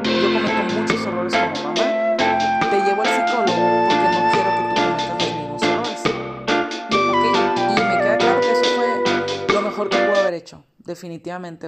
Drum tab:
CC |x---------------|----------------|----------------|
HH |--xxx-xxx-xxx-xx|x-xxx-xxx-xxx-xx|x-xxx-xxx-xxx-xx|
SD |----r-------r---|----r-------r---|----r-------r---|
BD |--o-o-------o---|----o-------o---|----o-------o---|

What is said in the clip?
yo cometo muchos errores como mamá, te llevo al psicólogo porque no quiero que tú cometas los mismos errores. ¿Ok? Y me queda claro que eso fue lo mejor que pudo haber hecho, definitivamente.